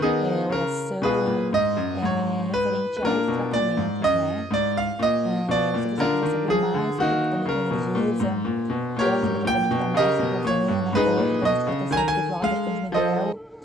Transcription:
0.00 0.35 D#3 medium
0.00 0.48 B3 medium
0.00 0.48 D#4 medium
0.00 0.43 G#4 medium
0.50 0.86 C#3 medium
0.50 0.94 A#4 medium
1.02 1.25 B2 medium
1.02 1.49 F4 medium
1.02 1.49 G#4 medium
1.02 1.45 B4 medium
1.26 1.49 A#2 medium
1.53 1.76 G#2 medium
1.53 2.03 D#5 loud
1.77 2.01 F#2 medium
2.02 2.74 G#2 medium
2.02 2.54 C#5 medium
2.54 2.95 B4 loud
2.97 3.03 B4 medium
3.02 3.26 A#2 medium
3.02 3.50 D4 medium
3.02 3.50 F4 medium
3.02 3.53 A#4 loud
3.28 3.51 B2 medium
3.52 3.75 A#2 medium
3.52 4.02 D5 loud
3.77 4.01 G#2 medium
4.02 4.38 F#2 medium
4.02 4.53 D#5 loud
4.51 4.86 G#2 medium
4.51 4.77 D5 loud
4.77 5.01 F5 loud
4.99 5.35 A#2 medium
4.99 5.44 D#5 loud
5.49 5.73 B2 medium
5.49 6.01 D5 loud
5.74 5.98 A#2 medium
5.98 6.23 D3 medium
5.98 6.47 D4 medium
5.98 6.47 F4 medium
5.98 6.43 A#4 loud
6.23 6.47 D#3 medium
6.48 6.73 F3 medium
6.48 6.99 G#4 loud
6.74 6.98 D3 medium
6.98 7.34 D#3 medium
6.98 7.46 A#3 medium
6.98 7.46 D#4 medium
6.98 7.41 F#4 loud
7.46 7.70 C#3 medium
7.46 7.97 A#4 medium
7.71 7.95 B2 medium
7.95 8.19 A#2 medium
8.20 8.44 G#2 medium
8.45 8.69 A#2 medium
8.70 8.94 B2 medium
8.97 9.20 A#2 medium
8.97 9.45 A#4 medium
8.97 9.40 C#5 loud
9.01 9.45 G4 medium
9.22 9.45 G#2 medium
9.45 9.69 A#2 medium
9.45 9.95 G5 loud
9.71 9.94 B2 medium
9.94 10.17 C#3 medium
9.94 10.41 G4 medium
9.94 10.44 D#5 loud
9.99 10.41 A#4 medium
10.19 10.42 B2 medium
10.45 10.66 A#2 medium
10.45 10.93 C#5 loud
10.68 10.90 G2 medium
10.93 11.15 G#2 medium
10.93 11.40 D#4 medium
10.93 11.40 G#4 medium
10.93 11.42 B4 loud
11.17 11.40 A#2 medium
11.42 11.65 B2 medium
11.42 11.86 D#5 loud
11.67 11.90 C#3 medium
11.91 12.26 D#3 medium
11.91 11.98 G#5 loud
11.97 12.04 A#5 loud
12.08 12.42 G#5 loud
12.42 12.77 G#3 medium
12.42 12.84 F5 loud
12.92 13.27 F3 medium
12.92 13.33 A4 medium
12.92 13.33 C5 medium
12.92 13.33 D#5 medium

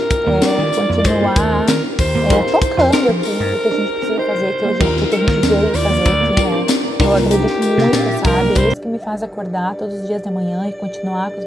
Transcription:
0.00 0.19 D4 medium
0.00 0.19 F4 medium
0.00 0.20 G4 medium
0.00 0.20 A#4 medium
0.00 0.45 A#4 medium
0.10 muted clean electric guitar stroke soft
0.10 kick medium
0.10 closed hi-hat medium
0.27 0.38 D#2 medium
0.27 0.40 A#3 medium
0.41 1.22 D4 medium
0.41 0.56 D4 medium
0.41 1.23 F4 medium
0.41 1.23 G4 medium
0.41 1.23 A#4 medium
0.41 1.08 D5 medium
0.41 snare loud
0.41 closed hi-hat medium
0.41 tambourine medium
0.58 0.69 D#3 medium
0.73 muted clean electric guitar stroke soft
0.73 closed hi-hat medium
0.73 tambourine soft
0.89 1.01 F2 medium
0.89 1.02 A#3 medium
1.04 1.27 G2 medium
1.04 1.40 C5 medium
1.04 kick medium
1.04 closed hi-hat medium
1.04 tambourine soft
1.21 1.34 A#3 medium
1.36 1.58 D#2 medium
1.36 1.69 A#4 medium
1.36 muted clean electric guitar stroke soft
1.36 kick medium
1.36 closed hi-hat medium
1.36 tambourine soft
1.52 1.65 C4 medium
1.68 1.79 D#3 medium
1.68 1.81 D4 medium
1.68 1.83 A#4 medium
1.68 snare loud
1.68 closed hi-hat medium
1.68 tambourine medium
1.84 muted clean electric guitar stroke soft
1.99 2.10 D#2 medium
1.99 2.58 C5 medium
1.99 kick medium
1.99 open hi-hat medium
1.99 tambourine soft
2.15 2.30 D#2 medium
2.15 2.28 A#3 medium
2.30 2.41 F2 loud
2.30 2.70 D#4 medium
2.30 2.43 F4 medium
2.30 2.71 G4 medium
2.30 2.71 G#4 medium
2.30 2.71 A#4 medium
2.30 kick loud
2.30 closed hi-hat medium
2.30 tambourine soft
2.47 snare soft
2.62 2.91 C5 medium
2.62 muted clean electric guitar stroke soft
2.62 kick medium
2.62 closed hi-hat medium
2.62 tambourine soft
2.77 2.89 F2 medium
2.77 2.90 F4 medium
2.77 snare soft
2.92 3.73 D#4 medium
2.92 3.73 G4 medium
2.92 3.06 G4 medium
2.92 3.73 G#4 medium
2.92 3.07 A#4 medium
2.92 3.74 C5 medium
2.92 snare loud
2.92 closed hi-hat medium
2.92 tambourine medium
3.09 3.20 F3 medium
3.23 4.14 A#4 medium
3.23 muted clean electric guitar stroke soft
3.23 open hi-hat medium
3.23 tambourine soft
3.40 3.51 G2 medium
3.40 3.53 D#4 medium
3.71 3.84 D4 medium
3.87 muted clean electric guitar stroke soft
4.02 4.16 C4 medium
4.18 4.31 D#4 medium
4.18 4.83 C5 medium
4.34 muted clean electric guitar stroke soft
4.65 4.78 A#3 medium
4.80 5.03 D#2 medium
4.80 5.61 D4 medium
4.80 4.94 D#4 medium
4.80 5.61 F4 medium
4.80 5.61 G4 medium
4.80 5.61 A#4 medium
4.80 5.12 A#4 medium
4.80 kick loud
4.80 crash medium
4.80 tambourine soft
4.97 snare soft
5.12 5.77 A#4 medium
5.12 muted clean electric guitar stroke soft
5.12 closed hi-hat medium
5.12 tambourine soft
5.27 5.39 D#3 medium
5.27 5.40 A#3 medium
5.27 kick medium
5.27 snare soft
5.43 5.66 D#2 medium
5.43 5.56 D4 medium
5.43 snare loud
5.43 closed hi-hat medium
5.43 tambourine medium
5.74 5.97 D#2 medium
5.74 7.00 D5 loud
5.74 muted clean electric guitar stroke soft
5.74 open hi-hat medium
5.74 tambourine soft
5.90 6.03 A#3 medium
6.05 6.28 D2 medium
6.05 kick medium
6.05 closed hi-hat medium
6.05 tambourine soft
6.21 6.34 A#3 medium
6.36 6.77 D4 medium
6.36 6.77 F4 medium
6.36 6.78 G4 medium
6.36 6.78 A#4 medium
6.36 muted clean electric guitar stroke soft
6.36 kick medium
6.36 closed hi-hat medium
6.36 tambourine soft
6.52 6.66 C4 medium
6.68 6.81 D4 medium
6.68 snare loud
6.68 closed hi-hat medium
6.68 tambourine medium
6.84 muted clean electric guitar stroke soft
7.00 7.45 C2 medium
7.00 8.00 D4 medium
7.00 8.00 D#4 medium
7.00 8.00 F4 medium
7.00 8.00 A#4 loud
7.00 kick loud
7.00 open hi-hat medium
7.00 tambourine soft
7.15 7.28 A#3 medium
7.15 snare soft
7.31 7.44 C4 medium
7.31 8.21 G4 medium
7.31 closed hi-hat medium
7.47 snare soft
7.62 muted clean electric guitar stroke soft
7.62 closed hi-hat medium
7.62 tambourine soft
7.78 7.89 C3 medium
7.78 7.91 A#3 medium
7.78 snare soft
7.93 8.16 A#2 medium
7.93 8.07 D4 medium
7.93 snare loud
7.93 closed hi-hat medium
7.93 tambourine medium
8.24 8.47 C2 medium
8.24 8.59 A#4 medium
8.24 muted clean electric guitar stroke soft
8.24 kick medium
8.24 open hi-hat medium
8.24 tambourine soft
8.41 8.54 A#3 medium
8.55 8.74 C2 medium
8.55 8.74 C5 loud
8.55 kick medium
8.55 closed hi-hat medium
8.55 tambourine soft

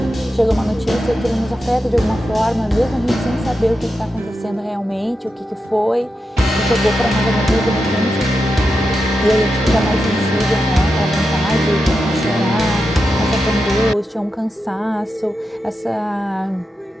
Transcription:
0.00 0.11 C3 medium
0.00 0.11 D#3 medium
0.00 0.12 G3 medium
0.13 0.47 C2 medium
0.13 0.46 C3 medium
0.13 0.47 D#3 medium
0.13 closed hi-hat medium
0.50 0.83 C2 medium
0.50 0.83 C3 medium
0.50 0.84 D#3 medium
0.50 kick medium
0.50 closed hi-hat medium
0.87 1.20 C2 medium
0.87 1.20 C3 medium
0.87 1.20 D#3 medium
0.87 snare medium
0.87 closed hi-hat medium
1.24 1.57 C2 medium
1.24 1.57 C3 medium
1.24 1.57 D#3 medium
1.24 closed hi-hat medium
1.61 1.94 C2 medium
1.61 1.94 C3 medium
1.61 1.94 D#3 medium
1.61 closed hi-hat medium
1.98 2.30 A#1 medium
1.98 2.32 A#2 medium
1.98 2.33 D3 medium
1.98 2.33 A#3 medium
1.98 kick loud
1.98 closed hi-hat medium
2.33 2.67 A#1 medium
2.33 2.67 A#2 medium
2.33 2.67 D3 medium
2.33 closed hi-hat medium
2.70 3.04 A#1 medium
2.70 3.04 A#2 medium
2.70 3.04 D3 medium
2.70 kick medium
2.70 closed hi-hat medium
3.07 3.41 A#1 medium
3.07 3.40 A#2 medium
3.07 3.41 D3 medium
3.07 snare loud
3.07 closed hi-hat medium
3.44 3.77 A#1 medium
3.44 3.77 A#2 medium
3.44 3.77 D3 medium
3.44 closed hi-hat soft
3.80 4.14 A#1 medium
3.80 4.14 A#2 medium
3.80 4.14 D3 medium
3.80 closed hi-hat medium
4.17 4.52 G2 medium
4.17 4.52 D3 medium
4.17 4.52 G3 medium
4.54 4.87 G2 medium
4.54 4.87 D3 medium
4.91 5.24 G2 medium
4.91 5.24 D3 medium
5.27 5.61 G2 medium
5.27 5.61 D3 medium
5.64 5.97 G2 medium
5.64 5.98 D3 medium
6.01 6.34 G2 medium
6.01 6.34 D3 medium
6.38 7.04 C2 loud
6.38 7.11 C3 medium
6.38 6.77 G3 medium
6.38 6.76 C4 medium
6.38 6.74 D#4 medium
6.38 kick loud
6.38 crash loud
6.75 7.12 G3 medium
6.75 7.13 C4 medium
6.75 7.14 D#4 medium
6.75 ride medium
7.11 7.44 C2 medium
7.11 7.83 C3 medium
7.11 7.50 G3 medium
7.11 7.48 C4 medium
7.11 7.47 D#4 medium
7.11 ride medium
7.47 7.81 C2 loud
7.47 8.56 C3 medium
7.47 7.85 G3 medium
7.47 7.85 C4 medium
7.47 7.87 D#4 medium
7.47 kick medium
7.47 snare loud
7.47 ride loud
7.84 8.18 G2 medium
7.84 8.56 C3 medium
7.84 8.23 G3 medium
7.84 8.21 C4 medium
7.84 8.20 D#4 medium
7.84 ride medium
8.21 8.54 C2 loud
8.21 8.58 G3 medium
8.21 8.59 C4 medium
8.21 8.60 D#4 medium
8.21 ride medium
8.57 9.23 C2 loud
8.57 9.29 C3 medium
8.57 8.97 G3 loud
8.57 8.95 C4 medium
8.57 8.94 D#4 loud
8.57 kick loud
8.57 ride loud
8.94 9.32 C4 medium
8.94 9.33 D#4 medium
8.94 ride medium
8.98 9.31 G3 medium
9.30 9.63 C2 medium
9.30 10.02 C3 medium
9.30 9.70 G3 medium
9.30 9.67 C4 medium
9.30 9.67 D#4 medium
9.30 ride medium
9.66 10.00 C2 medium
9.66 10.76 C3 medium
9.66 10.04 G3 medium
9.66 10.04 C4 medium
9.66 10.06 D#4 medium
9.66 kick medium
9.66 snare loud
9.66 ride loud
10.03 10.36 G2 medium
10.03 10.75 C3 medium
10.03 10.43 G3 medium
10.03 10.40 C4 medium
10.03 10.39 D#4 medium
10.03 ride medium
10.39 10.73 C2 medium
10.39 10.76 G3 medium
10.39 10.75 C4 medium
10.39 10.78 D#4 medium
10.39 ride medium
10.75 11.43 D#2 loud
10.75 11.48 D#3 medium
10.75 11.16 G3 medium
10.75 11.14 A#3 loud
10.75 11.12 D#4 loud
10.75 kick loud
10.75 ride loud
11.13 11.50 G3 medium
11.13 11.51 A#3 medium
11.13 11.52 D#4 medium
11.13 ride medium
11.49 11.83 D#2 medium
11.49 12.21 D#3 medium
11.49 11.88 G3 medium
11.49 11.86 A#3 medium
11.49 11.84 D#4 medium
11.49 ride medium
11.85 12.20 D#2 medium
11.85 12.95 D#3 medium
11.85 12.23 G3 medium
11.85 12.23 A#3 medium
11.85 12.24 D#4 medium
11.85 kick medium
11.85 snare loud
11.85 ride loud
12.22 12.56 A#2 medium
12.22 12.94 D#3 medium
12.22 12.62 G3 medium
12.22 12.60 A#3 medium
12.22 12.58 D#4 medium
12.22 ride medium
12.59 12.93 A#1 medium
12.59 12.96 G3 medium
12.59 12.95 A#3 medium
12.59 12.94 D#4 medium
12.59 ride medium
12.95 13.62 C2 loud
12.95 13.67 C3 medium
12.95 13.34 G3 medium
12.95 13.32 C4 loud
12.95 13.30 D#4 loud
12.95 kick loud
12.95 ride loud
13.32 13.69 G3 medium
13.32 13.70 C4 medium
13.32 13.71 D#4 medium
13.32 ride medium
13.68 13.93 C2 medium
13.68 13.93 C3 medium
13.68 13.93 G3 medium
13.68 13.93 C4 medium
13.68 13.93 D#4 medium
13.68 ride medium

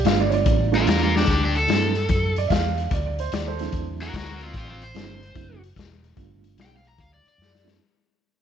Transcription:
0.05 0.44 G1 medium
0.05 0.68 G3 medium
0.05 0.68 A3 medium
0.05 0.68 B3 medium
0.05 0.68 D4 medium
0.05 0.68 F4 medium
0.05 0.19 F5 medium
0.05 snare loud
0.05 closed hi-hat medium
0.20 0.32 D5 medium
0.29 0.33 C#5 medium
0.29 closed hi-hat medium
0.33 0.68 D5 medium
0.46 0.85 A1 medium
0.46 kick loud
0.46 closed hi-hat medium
0.72 1.25 G3 medium
0.72 1.24 A3 medium
0.72 1.25 B3 medium
0.72 1.24 D4 medium
0.72 1.25 F4 medium
0.72 0.87 F4 medium
0.72 closed hi-hat medium
0.77 0.87 A#4 medium
0.87 1.26 E2 medium
0.87 1.00 F4 medium
0.87 1.01 A#4 medium
0.87 snare loud
0.87 closed hi-hat medium
1.03 1.14 F4 medium
1.03 1.15 A#4 medium
1.16 1.28 D4 medium
1.16 1.29 G4 medium
1.16 snare medium
1.25 1.67 D2 medium
1.25 kick medium
1.25 snare medium
1.25 closed hi-hat medium
1.30 1.42 D4 medium
1.30 1.42 G4 medium
1.44 1.55 D4 medium
1.44 1.56 G4 medium
1.55 2.35 A4 medium
1.55 closed hi-hat medium
1.68 2.08 G2 medium
1.68 1.92 F#3 medium
1.68 1.92 A3 soft
1.68 1.93 C4 soft
1.68 1.93 D4 medium
1.68 1.93 E4 medium
1.68 snare loud
1.68 closed hi-hat medium
1.95 closed hi-hat medium
2.09 2.49 F#2 medium
2.09 kick loud
2.09 closed hi-hat medium
2.36 2.50 D5 medium
2.36 closed hi-hat medium
2.47 2.90 E2 medium
2.47 2.50 E5 medium
2.47 kick medium
2.47 closed hi-hat medium
2.51 2.90 F5 medium
2.51 snare loud
2.78 closed hi-hat medium
2.91 3.30 D2 medium
2.91 3.04 D5 medium
2.91 kick loud
2.91 closed hi-hat medium
3.06 3.18 D5 medium
3.19 3.32 C5 medium
3.19 closed hi-hat medium
3.32 3.72 D#2 medium
3.32 3.46 D5 medium
3.32 snare loud
3.32 closed hi-hat medium
3.47 3.84 A4 medium
3.47 3.86 C5 medium
3.59 4.11 F#3 medium
3.59 4.11 A3 medium
3.59 4.11 C4 medium
3.59 4.11 D4 medium
3.59 4.11 E4 medium
3.59 snare soft
3.59 closed hi-hat medium
3.72 4.12 E2 medium
3.72 kick loud
3.72 closed hi-hat medium
4.00 4.14 F#4 medium
4.00 4.14 A#4 medium
4.00 closed hi-hat medium
4.14 4.53 D2 medium
4.14 4.27 F#4 medium
4.14 4.28 A#4 medium
4.14 kick medium
4.14 snare loud
4.14 closed hi-hat medium
4.30 4.41 F#4 medium
4.30 4.41 A#4 medium
4.41 4.54 C4 medium
4.41 4.54 F4 medium
4.41 closed hi-hat medium
4.54 4.93 A1 medium
4.54 4.68 C4 medium
4.54 4.69 F4 medium
4.54 kick medium
4.54 closed hi-hat medium
4.70 4.81 C4 medium
4.70 4.82 F4 medium
4.82 5.61 C5 medium
4.82 closed hi-hat medium
4.94 5.34 G1 medium
4.94 5.19 F#3 medium
4.94 5.19 A3 medium
4.94 5.19 C4 medium
4.94 5.19 D4 medium
4.94 5.19 E4 medium
4.94 snare loud
4.94 closed hi-hat medium
5.23 closed hi-hat medium
5.35 5.75 F#1 medium
5.35 5.59 F#3 medium
5.35 5.60 A3 soft
5.35 5.60 C4 medium
5.35 5.60 D4 soft
5.35 5.60 E4 medium
5.35 kick loud
5.35 closed hi-hat medium
5.64 closed hi-hat medium
5.76 6.16 E1 medium
5.76 kick medium
5.76 snare loud
5.76 closed hi-hat medium
6.04 closed hi-hat medium
6.16 6.56 G1 medium
6.16 6.79 G3 medium
6.16 6.79 A3 soft
6.16 6.79 B3 soft
6.16 6.79 D4 medium
6.16 6.79 F4 medium
6.16 kick loud
6.16 closed hi-hat medium
6.44 closed hi-hat medium
6.58 6.97 B1 medium
6.58 snare loud
6.58 closed hi-hat medium
6.62 6.73 G5 loud
6.76 6.87 F5 medium
6.85 7.00 A#5 medium
6.85 closed hi-hat medium
6.98 7.24 D2 medium
6.98 7.12 F5 medium
6.98 kick loud
6.98 closed hi-hat medium
7.14 7.26 D5 medium
7.25 7.67 D5 medium
7.25 muted fingered electric bass stroke soft
7.25 closed hi-hat medium
7.38 7.78 F#2 medium
7.38 snare medium
7.55 snare medium
7.64 7.79 F#3 medium
7.64 7.79 A3 medium
7.64 7.80 C4 medium
7.64 7.79 D4 medium
7.64 7.79 E4 medium
7.64 snare medium

